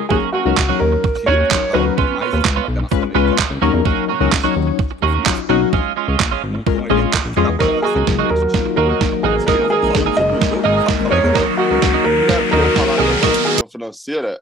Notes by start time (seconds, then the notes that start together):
0.09 D#2 F#3 A#3 C#4 D#4 F#4 G#4 A#4, kick
0.32 A#3 C#4 F#4
0.45 C#2 F#3 A#3 C#4 D#4 F#4 A#4
0.57 C#2, kick, snare, clap
0.69 F#3 A#3 C#4 D#4 F#4 C#5
0.79 D#2 A#4, muted clean electric guitar stroke
0.92 muted clean electric guitar stroke
1.04 muted clean electric guitar stroke, kick
1.16 muted clean electric guitar stroke
1.26 D#2 A#3 C#4 F#4 C#5
1.39 A#3 C#4 F#4
1.51 F#3 C#4 D#4 A#4, kick, snare, clap
1.63 muted clean electric guitar stroke
1.73 D2 F#3 A#3 C#4 D#4 F#4 B4
1.86 muted clean electric guitar stroke
1.97 C#2 B3 C#4 F4, kick
2.21 B3 C#4 F4
2.33 D#2 B3 C#4 F4
2.45 C#2, kick, snare, clap
2.56 B3 C#4 F4
2.68 B1, muted clean electric guitar stroke
2.80 muted clean electric guitar stroke
2.91 G#3 C#4 F4 B4, muted clean electric guitar stroke, kick
3.03 muted clean electric guitar stroke
3.15 C#2 G#3 B3 C#4 F4 B4
3.26 B3 C#4 F4
3.38 kick, snare, clap
3.50 C#2, muted clean electric guitar stroke
3.62 D#2 F#3 A#3 C#4 D#4 F#4 A#4
3.73 E2, muted clean electric guitar stroke
3.85 D#2 A#3 C#4 F#4, kick
4.09 A#3 C#4 F#4
4.20 C#2 F#3 A#3 C#4 D#4 F#4 A#4
4.32 C#2, kick, snare, clap
4.44 F#3 A#3 C#4 D#4 F#4 C#5
4.56 D#2
4.67 muted clean electric guitar stroke
4.79 muted clean electric guitar stroke, kick
4.91 muted clean electric guitar stroke
5.02 D#2 A#3 C#4 F#4
5.14 A#3 C#4 F#4
5.26 F#3 C#4 D#4 F4, kick, snare, clap
5.38 muted clean electric guitar stroke
5.49 B1 F#3 A#3 C#4 D#4 F#4
5.61 muted clean electric guitar stroke
5.73 A#1 G#3 C#4 F4, kick
5.96 G#3 C#4 F4
6.08 C#2 G#3 C#4 F4
6.20 A#1, muted clean electric guitar stroke, kick, snare, clap
6.31 G#3 C#4 F4
6.43 G#1, muted clean electric guitar stroke
6.55 muted clean electric guitar stroke
6.66 G#3 C#4 F4 A#4, muted clean electric guitar stroke, kick
6.78 muted clean electric guitar stroke
6.90 A#1 G#3 C#4 F4 G#4
7.02 G#3 C#4 F4
7.13 kick, snare, clap
7.25 A#1, muted clean electric guitar stroke
7.37 F2 G#3 C#4 F4 G#4
7.49 E2, muted clean electric guitar stroke
7.59 D#2 D#3 F#3 A#3 D#4 F#4 A#4, kick, snare, riser
7.82 A#3 D#4 F#4 G#4
7.95 C#2 A#3 D#4 F#4
8.07 C#2 F#3 A#3 D#4 A#4, muted clean electric guitar stroke, kick, snare
8.19 A#3 D#4 F#4
8.29 D#2 A#4, muted clean electric guitar stroke
8.42 muted clean electric guitar stroke
8.54 F#3 A#3 D#4 F4, muted clean electric guitar stroke, kick, snare
8.65 muted clean electric guitar stroke
8.76 D#2 A#3 D#4 F#4 A#4
8.89 A#3 D#4 F#4
9.01 F#3 A#3 D#4 A#4, kick, snare
9.12 muted clean electric guitar stroke
9.23 A1 A#3 D#4 F#4 G#4
9.36 muted clean electric guitar stroke
9.46 G#1 G#3 A#3 D#4 G#4 A#4, kick, snare
9.70 A#3 D#4 G#4
9.83 A#1 A#3 D#4 G#4
9.95 G#1 G#3 A#3 D#4 A#4, muted clean electric guitar stroke, kick, snare
10.06 A#3 D#4 G#4
10.17 F#1 D#5, muted clean electric guitar stroke
10.30 muted clean electric guitar stroke
10.41 G#3 A#3 D#4 A#4, muted clean electric guitar stroke, kick, snare
10.53 muted clean electric guitar stroke
10.64 G#1 A#3 D#4 G#4 D#5
10.76 A#3 D#4 G#4
10.88 G#3 A#3 D#4 A#4, kick, snare
11.00 G#1, muted clean electric guitar stroke
11.11 F2 A#3 D#4 G#4 C#5
11.23 E2, muted clean electric guitar stroke
11.34 D#2 F#3 A#3 D#4 F#4 A#4, kick, snare
11.57 A#3 D#4 F#4
11.70 C#2 A#3 D#4 F#4
11.82 C#2 F#3 A#3 D#4 A#4, muted clean electric guitar stroke, kick, snare
11.94 A#3 D#4 F#4
12.04 D#2 A#4, muted clean electric guitar stroke
12.17 muted clean electric guitar stroke
12.29 F#3 A#3 D#4 A#4, muted clean electric guitar stroke, kick, snare
12.41 muted clean electric guitar stroke
12.51 D#2 A#3 D#4 F#4 A#4
12.64 A#3 D#4 F#4
12.76 F#3 A#3 D#4 C#5, kick, snare
12.87 muted clean electric guitar stroke
12.98 C2 A#3 D#4 F#4 G#4
13.11 muted clean electric guitar stroke
13.21 B1 F#3 A#3 B3 D#4 F#4 A#4, kick, snare
13.34 closed hi-hat
13.45 A#3 D#4 F#4 G#4
13.58 C#2 F#4